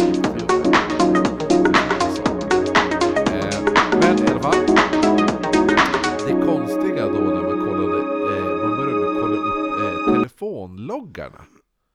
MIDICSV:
0, 0, Header, 1, 7, 480
1, 0, Start_track
1, 0, Key_signature, -6, "minor"
1, 0, Tempo, 504202
1, 228, Time_signature, 4, 2, 24, 8
1, 9746, End_track
2, 0, Start_track
2, 0, Title_t, "String machine"
2, 0, Program_c, 0, 50
2, 5987, Note_on_c, 0, 87, 82
2, 9746, Note_off_c, 0, 87, 0
2, 9746, End_track
3, 0, Start_track
3, 0, Title_t, "Ambient pad"
3, 0, Program_c, 1, 92
3, 0, Note_on_c, 1, 63, 91
3, 0, Note_on_c, 1, 68, 91
3, 0, Note_on_c, 1, 73, 73
3, 9746, Note_off_c, 1, 63, 0
3, 9746, Note_off_c, 1, 68, 0
3, 9746, Note_off_c, 1, 73, 0
3, 9746, End_track
4, 0, Start_track
4, 0, Title_t, "Synth arpeggio sound"
4, 0, Program_c, 2, 84
4, 227, Note_on_c, 2, 63, 83
4, 268, Note_off_c, 2, 63, 0
4, 468, Note_on_c, 2, 66, 102
4, 536, Note_off_c, 2, 66, 0
4, 708, Note_on_c, 2, 68, 81
4, 809, Note_off_c, 2, 68, 0
4, 854, Note_on_c, 2, 63, 100
4, 920, Note_off_c, 2, 63, 0
4, 948, Note_on_c, 2, 65, 79
4, 1016, Note_off_c, 2, 65, 0
4, 1093, Note_on_c, 2, 75, 76
4, 1137, Note_off_c, 2, 75, 0
4, 1334, Note_on_c, 2, 51, 78
4, 1360, Note_off_c, 2, 51, 0
4, 1669, Note_on_c, 2, 75, 82
4, 1770, Note_off_c, 2, 75, 0
4, 1908, Note_on_c, 2, 65, 75
4, 1976, Note_off_c, 2, 65, 0
4, 2148, Note_on_c, 2, 63, 85
4, 2189, Note_off_c, 2, 63, 0
4, 2388, Note_on_c, 2, 66, 103
4, 2455, Note_off_c, 2, 66, 0
4, 2628, Note_on_c, 2, 68, 82
4, 2729, Note_off_c, 2, 68, 0
4, 2772, Note_on_c, 2, 63, 101
4, 2839, Note_off_c, 2, 63, 0
4, 2868, Note_on_c, 2, 65, 79
4, 2935, Note_off_c, 2, 65, 0
4, 3012, Note_on_c, 2, 75, 77
4, 3057, Note_off_c, 2, 75, 0
4, 3253, Note_on_c, 2, 51, 75
4, 3280, Note_off_c, 2, 51, 0
4, 3587, Note_on_c, 2, 75, 81
4, 3689, Note_off_c, 2, 75, 0
4, 3827, Note_on_c, 2, 65, 76
4, 3895, Note_off_c, 2, 65, 0
4, 4067, Note_on_c, 2, 63, 82
4, 4108, Note_off_c, 2, 63, 0
4, 4307, Note_on_c, 2, 66, 105
4, 4375, Note_off_c, 2, 66, 0
4, 4546, Note_on_c, 2, 68, 83
4, 4649, Note_off_c, 2, 68, 0
4, 4693, Note_on_c, 2, 63, 99
4, 4759, Note_off_c, 2, 63, 0
4, 4787, Note_on_c, 2, 64, 80
4, 4855, Note_off_c, 2, 64, 0
4, 4932, Note_on_c, 2, 75, 75
4, 4977, Note_off_c, 2, 75, 0
4, 5172, Note_on_c, 2, 51, 77
4, 5199, Note_off_c, 2, 51, 0
4, 5267, Note_on_c, 2, 63, 79
4, 5335, Note_off_c, 2, 63, 0
4, 5412, Note_on_c, 2, 63, 104
4, 5457, Note_off_c, 2, 63, 0
4, 5507, Note_on_c, 2, 61, 85
4, 5609, Note_off_c, 2, 61, 0
4, 5747, Note_on_c, 2, 66, 78
4, 5815, Note_off_c, 2, 66, 0
4, 9746, End_track
5, 0, Start_track
5, 0, Title_t, "FM electric piano"
5, 0, Program_c, 3, 5
5, 0, Note_on_c, 3, 54, 78
5, 0, Note_on_c, 3, 61, 74
5, 0, Note_on_c, 3, 63, 76
5, 0, Note_on_c, 3, 65, 87
5, 219, Note_off_c, 3, 54, 0
5, 220, Note_off_c, 3, 61, 0
5, 221, Note_off_c, 3, 63, 0
5, 222, Note_off_c, 3, 65, 0
5, 610, Note_on_c, 3, 54, 88
5, 613, Note_on_c, 3, 61, 79
5, 615, Note_on_c, 3, 63, 79
5, 617, Note_on_c, 3, 65, 96
5, 736, Note_off_c, 3, 54, 0
5, 737, Note_off_c, 3, 61, 0
5, 738, Note_off_c, 3, 63, 0
5, 739, Note_off_c, 3, 65, 0
5, 946, Note_on_c, 3, 54, 95
5, 948, Note_on_c, 3, 61, 88
5, 950, Note_on_c, 3, 63, 89
5, 952, Note_on_c, 3, 65, 107
5, 1179, Note_off_c, 3, 54, 0
5, 1180, Note_off_c, 3, 61, 0
5, 1181, Note_off_c, 3, 63, 0
5, 1182, Note_off_c, 3, 65, 0
5, 1425, Note_on_c, 3, 54, 94
5, 1427, Note_on_c, 3, 61, 85
5, 1429, Note_on_c, 3, 63, 86
5, 1431, Note_on_c, 3, 65, 105
5, 1895, Note_off_c, 3, 54, 0
5, 1896, Note_off_c, 3, 61, 0
5, 1897, Note_off_c, 3, 63, 0
5, 1898, Note_off_c, 3, 65, 0
5, 3730, Note_on_c, 3, 56, 81
5, 3732, Note_on_c, 3, 58, 75
5, 3734, Note_on_c, 3, 63, 75
5, 3736, Note_on_c, 3, 66, 90
5, 3812, Note_off_c, 3, 56, 0
5, 3813, Note_off_c, 3, 58, 0
5, 3814, Note_off_c, 3, 63, 0
5, 3815, Note_off_c, 3, 66, 0
5, 3825, Note_on_c, 3, 56, 82
5, 3827, Note_on_c, 3, 58, 75
5, 3829, Note_on_c, 3, 63, 74
5, 3831, Note_on_c, 3, 66, 92
5, 4055, Note_off_c, 3, 56, 0
5, 4056, Note_off_c, 3, 58, 0
5, 4057, Note_off_c, 3, 63, 0
5, 4058, Note_off_c, 3, 66, 0
5, 4451, Note_on_c, 3, 56, 88
5, 4453, Note_on_c, 3, 63, 81
5, 4455, Note_on_c, 3, 64, 80
5, 4457, Note_on_c, 3, 66, 96
5, 4576, Note_off_c, 3, 56, 0
5, 4577, Note_off_c, 3, 63, 0
5, 4578, Note_off_c, 3, 64, 0
5, 4579, Note_off_c, 3, 66, 0
5, 4785, Note_on_c, 3, 56, 98
5, 4787, Note_on_c, 3, 63, 88
5, 4789, Note_on_c, 3, 64, 91
5, 4791, Note_on_c, 3, 66, 108
5, 5019, Note_off_c, 3, 56, 0
5, 5020, Note_off_c, 3, 63, 0
5, 5021, Note_off_c, 3, 64, 0
5, 5022, Note_off_c, 3, 66, 0
5, 5265, Note_on_c, 3, 56, 74
5, 5267, Note_on_c, 3, 63, 68
5, 5269, Note_on_c, 3, 64, 66
5, 5271, Note_on_c, 3, 66, 80
5, 5499, Note_off_c, 3, 56, 0
5, 5500, Note_off_c, 3, 63, 0
5, 5501, Note_off_c, 3, 64, 0
5, 5502, Note_off_c, 3, 66, 0
5, 5982, Note_on_c, 3, 54, 70
5, 5986, Note_on_c, 3, 61, 63
5, 5990, Note_on_c, 3, 63, 63
5, 5994, Note_on_c, 3, 65, 75
5, 9562, Note_off_c, 3, 54, 0
5, 9564, Note_off_c, 3, 61, 0
5, 9566, Note_off_c, 3, 63, 0
5, 9568, Note_off_c, 3, 65, 0
5, 9582, Note_on_c, 3, 56, 72
5, 9586, Note_on_c, 3, 58, 64
5, 9590, Note_on_c, 3, 63, 65
5, 9595, Note_on_c, 3, 66, 79
5, 9746, Note_off_c, 3, 56, 0
5, 9746, Note_off_c, 3, 58, 0
5, 9746, Note_off_c, 3, 63, 0
5, 9746, Note_off_c, 3, 66, 0
5, 9746, End_track
6, 0, Start_track
6, 0, Title_t, "Analog synth bass"
6, 0, Program_c, 4, 38
6, 0, Note_on_c, 4, 34, 95
6, 109, Note_off_c, 4, 34, 0
6, 228, Note_on_c, 4, 39, 101
6, 350, Note_off_c, 4, 39, 0
6, 372, Note_on_c, 4, 34, 96
6, 452, Note_off_c, 4, 34, 0
6, 468, Note_on_c, 4, 39, 82
6, 1055, Note_off_c, 4, 39, 0
6, 1093, Note_on_c, 4, 34, 84
6, 1403, Note_off_c, 4, 34, 0
6, 1429, Note_on_c, 4, 27, 97
6, 1884, Note_off_c, 4, 27, 0
6, 1908, Note_on_c, 4, 42, 97
6, 2030, Note_off_c, 4, 42, 0
6, 2148, Note_on_c, 4, 42, 100
6, 2270, Note_off_c, 4, 42, 0
6, 2293, Note_on_c, 4, 37, 99
6, 2372, Note_off_c, 4, 37, 0
6, 2388, Note_on_c, 4, 42, 80
6, 2975, Note_off_c, 4, 42, 0
6, 3013, Note_on_c, 4, 37, 86
6, 3563, Note_off_c, 4, 37, 0
6, 3827, Note_on_c, 4, 37, 99
6, 3949, Note_off_c, 4, 37, 0
6, 4067, Note_on_c, 4, 40, 97
6, 4189, Note_off_c, 4, 40, 0
6, 4213, Note_on_c, 4, 35, 100
6, 4292, Note_off_c, 4, 35, 0
6, 4307, Note_on_c, 4, 40, 80
6, 4895, Note_off_c, 4, 40, 0
6, 4933, Note_on_c, 4, 35, 86
6, 5243, Note_off_c, 4, 35, 0
6, 5267, Note_on_c, 4, 40, 83
6, 5855, Note_off_c, 4, 40, 0
6, 9746, End_track
7, 0, Start_track
7, 0, Title_t, "Drums"
7, 134, Note_on_c, 9, 42, 34
7, 140, Note_on_c, 9, 69, 36
7, 228, Note_off_c, 9, 42, 0
7, 228, Note_off_c, 9, 69, 0
7, 228, Note_on_c, 9, 36, 111
7, 228, Note_on_c, 9, 42, 75
7, 228, Note_on_c, 9, 69, 47
7, 323, Note_off_c, 9, 36, 0
7, 323, Note_off_c, 9, 42, 0
7, 323, Note_off_c, 9, 69, 0
7, 374, Note_on_c, 9, 42, 51
7, 468, Note_on_c, 9, 69, 87
7, 469, Note_off_c, 9, 42, 0
7, 469, Note_on_c, 9, 37, 77
7, 469, Note_on_c, 9, 42, 65
7, 469, Note_on_c, 9, 46, 96
7, 564, Note_off_c, 9, 37, 0
7, 564, Note_off_c, 9, 42, 0
7, 564, Note_off_c, 9, 46, 0
7, 564, Note_off_c, 9, 69, 0
7, 614, Note_on_c, 9, 69, 36
7, 615, Note_on_c, 9, 42, 36
7, 705, Note_off_c, 9, 69, 0
7, 705, Note_on_c, 9, 69, 44
7, 708, Note_off_c, 9, 42, 0
7, 708, Note_on_c, 9, 36, 96
7, 708, Note_on_c, 9, 38, 117
7, 708, Note_on_c, 9, 39, 110
7, 708, Note_on_c, 9, 42, 87
7, 709, Note_off_c, 9, 42, 0
7, 709, Note_on_c, 9, 42, 76
7, 800, Note_off_c, 9, 69, 0
7, 803, Note_off_c, 9, 38, 0
7, 803, Note_off_c, 9, 39, 0
7, 804, Note_off_c, 9, 36, 0
7, 805, Note_off_c, 9, 42, 0
7, 854, Note_on_c, 9, 38, 40
7, 854, Note_on_c, 9, 42, 50
7, 858, Note_on_c, 9, 69, 32
7, 949, Note_off_c, 9, 38, 0
7, 949, Note_off_c, 9, 42, 0
7, 949, Note_off_c, 9, 69, 0
7, 949, Note_on_c, 9, 42, 66
7, 949, Note_on_c, 9, 46, 88
7, 949, Note_on_c, 9, 69, 90
7, 1044, Note_off_c, 9, 42, 0
7, 1044, Note_off_c, 9, 46, 0
7, 1044, Note_off_c, 9, 69, 0
7, 1094, Note_on_c, 9, 69, 34
7, 1188, Note_on_c, 9, 36, 113
7, 1189, Note_on_c, 9, 42, 74
7, 1190, Note_off_c, 9, 69, 0
7, 1196, Note_on_c, 9, 69, 51
7, 1283, Note_off_c, 9, 36, 0
7, 1284, Note_off_c, 9, 42, 0
7, 1291, Note_off_c, 9, 69, 0
7, 1333, Note_on_c, 9, 42, 51
7, 1334, Note_off_c, 9, 42, 0
7, 1334, Note_on_c, 9, 42, 42
7, 1428, Note_on_c, 9, 46, 97
7, 1429, Note_off_c, 9, 42, 0
7, 1429, Note_on_c, 9, 42, 63
7, 1432, Note_on_c, 9, 69, 82
7, 1523, Note_off_c, 9, 46, 0
7, 1524, Note_off_c, 9, 42, 0
7, 1528, Note_off_c, 9, 69, 0
7, 1570, Note_on_c, 9, 69, 36
7, 1573, Note_on_c, 9, 37, 84
7, 1665, Note_off_c, 9, 69, 0
7, 1666, Note_on_c, 9, 39, 111
7, 1668, Note_on_c, 9, 36, 100
7, 1668, Note_on_c, 9, 38, 118
7, 1668, Note_on_c, 9, 42, 78
7, 1668, Note_on_c, 9, 46, 80
7, 1669, Note_off_c, 9, 37, 0
7, 1672, Note_on_c, 9, 69, 45
7, 1762, Note_off_c, 9, 39, 0
7, 1763, Note_off_c, 9, 36, 0
7, 1763, Note_off_c, 9, 38, 0
7, 1763, Note_off_c, 9, 42, 0
7, 1763, Note_off_c, 9, 46, 0
7, 1767, Note_off_c, 9, 69, 0
7, 1812, Note_on_c, 9, 39, 34
7, 1814, Note_on_c, 9, 37, 83
7, 1814, Note_on_c, 9, 38, 46
7, 1814, Note_on_c, 9, 42, 52
7, 1907, Note_off_c, 9, 39, 0
7, 1907, Note_on_c, 9, 69, 85
7, 1908, Note_off_c, 9, 42, 0
7, 1908, Note_on_c, 9, 42, 65
7, 1908, Note_on_c, 9, 46, 86
7, 1909, Note_off_c, 9, 37, 0
7, 1909, Note_off_c, 9, 38, 0
7, 2002, Note_off_c, 9, 69, 0
7, 2003, Note_off_c, 9, 42, 0
7, 2003, Note_off_c, 9, 46, 0
7, 2049, Note_on_c, 9, 69, 37
7, 2054, Note_on_c, 9, 42, 36
7, 2144, Note_off_c, 9, 69, 0
7, 2148, Note_off_c, 9, 42, 0
7, 2148, Note_on_c, 9, 36, 113
7, 2148, Note_on_c, 9, 42, 84
7, 2149, Note_off_c, 9, 42, 0
7, 2149, Note_on_c, 9, 42, 80
7, 2149, Note_on_c, 9, 69, 49
7, 2243, Note_off_c, 9, 36, 0
7, 2244, Note_off_c, 9, 42, 0
7, 2244, Note_off_c, 9, 69, 0
7, 2294, Note_on_c, 9, 42, 55
7, 2386, Note_on_c, 9, 69, 84
7, 2388, Note_off_c, 9, 42, 0
7, 2388, Note_on_c, 9, 42, 68
7, 2389, Note_on_c, 9, 37, 78
7, 2389, Note_on_c, 9, 46, 98
7, 2482, Note_off_c, 9, 69, 0
7, 2484, Note_off_c, 9, 37, 0
7, 2484, Note_off_c, 9, 42, 0
7, 2484, Note_off_c, 9, 46, 0
7, 2534, Note_on_c, 9, 42, 38
7, 2540, Note_on_c, 9, 69, 39
7, 2623, Note_off_c, 9, 69, 0
7, 2623, Note_on_c, 9, 69, 48
7, 2627, Note_on_c, 9, 39, 115
7, 2628, Note_off_c, 9, 42, 0
7, 2628, Note_on_c, 9, 36, 98
7, 2628, Note_on_c, 9, 38, 117
7, 2628, Note_on_c, 9, 42, 90
7, 2629, Note_off_c, 9, 42, 0
7, 2629, Note_on_c, 9, 42, 82
7, 2718, Note_off_c, 9, 69, 0
7, 2722, Note_off_c, 9, 39, 0
7, 2723, Note_off_c, 9, 36, 0
7, 2723, Note_off_c, 9, 38, 0
7, 2724, Note_off_c, 9, 42, 0
7, 2772, Note_on_c, 9, 69, 32
7, 2774, Note_on_c, 9, 42, 54
7, 2863, Note_off_c, 9, 69, 0
7, 2863, Note_on_c, 9, 69, 78
7, 2868, Note_off_c, 9, 42, 0
7, 2868, Note_on_c, 9, 38, 37
7, 2868, Note_on_c, 9, 42, 67
7, 2868, Note_on_c, 9, 46, 87
7, 2958, Note_off_c, 9, 69, 0
7, 2963, Note_off_c, 9, 38, 0
7, 2963, Note_off_c, 9, 42, 0
7, 2963, Note_off_c, 9, 46, 0
7, 3008, Note_on_c, 9, 69, 35
7, 3104, Note_off_c, 9, 69, 0
7, 3105, Note_on_c, 9, 69, 49
7, 3108, Note_on_c, 9, 36, 113
7, 3108, Note_on_c, 9, 42, 78
7, 3200, Note_off_c, 9, 69, 0
7, 3203, Note_off_c, 9, 36, 0
7, 3203, Note_off_c, 9, 42, 0
7, 3254, Note_on_c, 9, 42, 53
7, 3346, Note_on_c, 9, 69, 89
7, 3348, Note_off_c, 9, 42, 0
7, 3348, Note_on_c, 9, 42, 66
7, 3348, Note_on_c, 9, 46, 97
7, 3442, Note_off_c, 9, 69, 0
7, 3443, Note_off_c, 9, 42, 0
7, 3444, Note_off_c, 9, 46, 0
7, 3493, Note_on_c, 9, 69, 34
7, 3494, Note_on_c, 9, 37, 86
7, 3587, Note_off_c, 9, 69, 0
7, 3587, Note_on_c, 9, 39, 118
7, 3587, Note_on_c, 9, 69, 47
7, 3588, Note_on_c, 9, 36, 100
7, 3588, Note_on_c, 9, 38, 115
7, 3588, Note_on_c, 9, 42, 80
7, 3589, Note_off_c, 9, 37, 0
7, 3682, Note_off_c, 9, 39, 0
7, 3682, Note_off_c, 9, 69, 0
7, 3683, Note_off_c, 9, 36, 0
7, 3683, Note_off_c, 9, 38, 0
7, 3684, Note_off_c, 9, 42, 0
7, 3733, Note_on_c, 9, 37, 82
7, 3733, Note_on_c, 9, 42, 53
7, 3826, Note_on_c, 9, 69, 90
7, 3828, Note_off_c, 9, 42, 0
7, 3828, Note_on_c, 9, 38, 47
7, 3828, Note_on_c, 9, 42, 67
7, 3828, Note_on_c, 9, 46, 89
7, 3829, Note_off_c, 9, 37, 0
7, 3921, Note_off_c, 9, 69, 0
7, 3923, Note_off_c, 9, 38, 0
7, 3923, Note_off_c, 9, 42, 0
7, 3923, Note_off_c, 9, 46, 0
7, 3972, Note_on_c, 9, 69, 34
7, 3974, Note_on_c, 9, 42, 37
7, 4064, Note_off_c, 9, 69, 0
7, 4064, Note_on_c, 9, 69, 51
7, 4067, Note_off_c, 9, 42, 0
7, 4067, Note_on_c, 9, 42, 86
7, 4068, Note_off_c, 9, 42, 0
7, 4068, Note_on_c, 9, 36, 118
7, 4068, Note_on_c, 9, 42, 83
7, 4159, Note_off_c, 9, 69, 0
7, 4163, Note_off_c, 9, 36, 0
7, 4163, Note_off_c, 9, 42, 0
7, 4209, Note_on_c, 9, 69, 33
7, 4213, Note_on_c, 9, 42, 56
7, 4305, Note_off_c, 9, 69, 0
7, 4307, Note_off_c, 9, 42, 0
7, 4307, Note_on_c, 9, 42, 67
7, 4308, Note_on_c, 9, 37, 79
7, 4308, Note_on_c, 9, 46, 98
7, 4308, Note_on_c, 9, 69, 88
7, 4403, Note_off_c, 9, 37, 0
7, 4403, Note_off_c, 9, 42, 0
7, 4403, Note_off_c, 9, 46, 0
7, 4403, Note_off_c, 9, 69, 0
7, 4453, Note_on_c, 9, 42, 39
7, 4453, Note_on_c, 9, 69, 39
7, 4545, Note_on_c, 9, 39, 122
7, 4547, Note_off_c, 9, 42, 0
7, 4547, Note_on_c, 9, 38, 114
7, 4547, Note_on_c, 9, 42, 88
7, 4548, Note_off_c, 9, 69, 0
7, 4548, Note_on_c, 9, 36, 101
7, 4555, Note_on_c, 9, 69, 50
7, 4640, Note_off_c, 9, 39, 0
7, 4642, Note_off_c, 9, 38, 0
7, 4642, Note_off_c, 9, 42, 0
7, 4643, Note_off_c, 9, 36, 0
7, 4650, Note_off_c, 9, 69, 0
7, 4693, Note_on_c, 9, 38, 42
7, 4693, Note_on_c, 9, 42, 55
7, 4693, Note_on_c, 9, 69, 36
7, 4784, Note_off_c, 9, 69, 0
7, 4784, Note_on_c, 9, 69, 84
7, 4788, Note_off_c, 9, 38, 0
7, 4788, Note_off_c, 9, 42, 0
7, 4788, Note_on_c, 9, 42, 69
7, 4788, Note_on_c, 9, 46, 89
7, 4879, Note_off_c, 9, 69, 0
7, 4883, Note_off_c, 9, 42, 0
7, 4883, Note_off_c, 9, 46, 0
7, 4929, Note_on_c, 9, 69, 38
7, 4933, Note_on_c, 9, 42, 37
7, 5025, Note_off_c, 9, 69, 0
7, 5026, Note_on_c, 9, 69, 54
7, 5027, Note_off_c, 9, 42, 0
7, 5027, Note_on_c, 9, 42, 88
7, 5028, Note_off_c, 9, 42, 0
7, 5028, Note_on_c, 9, 36, 112
7, 5028, Note_on_c, 9, 42, 78
7, 5121, Note_off_c, 9, 69, 0
7, 5123, Note_off_c, 9, 36, 0
7, 5124, Note_off_c, 9, 42, 0
7, 5172, Note_on_c, 9, 42, 44
7, 5174, Note_off_c, 9, 42, 0
7, 5174, Note_on_c, 9, 42, 54
7, 5264, Note_on_c, 9, 69, 86
7, 5268, Note_off_c, 9, 42, 0
7, 5268, Note_on_c, 9, 42, 66
7, 5268, Note_on_c, 9, 46, 100
7, 5360, Note_off_c, 9, 69, 0
7, 5363, Note_off_c, 9, 42, 0
7, 5363, Note_off_c, 9, 46, 0
7, 5412, Note_on_c, 9, 69, 35
7, 5414, Note_on_c, 9, 37, 81
7, 5414, Note_on_c, 9, 42, 38
7, 5504, Note_off_c, 9, 69, 0
7, 5504, Note_on_c, 9, 69, 50
7, 5507, Note_on_c, 9, 36, 99
7, 5507, Note_on_c, 9, 39, 121
7, 5508, Note_off_c, 9, 42, 0
7, 5508, Note_on_c, 9, 38, 117
7, 5508, Note_on_c, 9, 42, 82
7, 5508, Note_on_c, 9, 46, 80
7, 5509, Note_off_c, 9, 37, 0
7, 5599, Note_off_c, 9, 69, 0
7, 5602, Note_off_c, 9, 39, 0
7, 5603, Note_off_c, 9, 36, 0
7, 5603, Note_off_c, 9, 38, 0
7, 5603, Note_off_c, 9, 46, 0
7, 5604, Note_off_c, 9, 42, 0
7, 5646, Note_on_c, 9, 69, 34
7, 5651, Note_on_c, 9, 39, 36
7, 5653, Note_on_c, 9, 37, 79
7, 5653, Note_on_c, 9, 38, 46
7, 5653, Note_on_c, 9, 42, 55
7, 5741, Note_off_c, 9, 69, 0
7, 5746, Note_off_c, 9, 39, 0
7, 5746, Note_on_c, 9, 69, 84
7, 5748, Note_off_c, 9, 37, 0
7, 5748, Note_off_c, 9, 38, 0
7, 5748, Note_off_c, 9, 42, 0
7, 5748, Note_on_c, 9, 42, 67
7, 5748, Note_on_c, 9, 46, 89
7, 5841, Note_off_c, 9, 69, 0
7, 5843, Note_off_c, 9, 42, 0
7, 5843, Note_off_c, 9, 46, 0
7, 5893, Note_on_c, 9, 42, 39
7, 5894, Note_on_c, 9, 69, 38
7, 5989, Note_off_c, 9, 42, 0
7, 5989, Note_off_c, 9, 69, 0
7, 9746, End_track
0, 0, End_of_file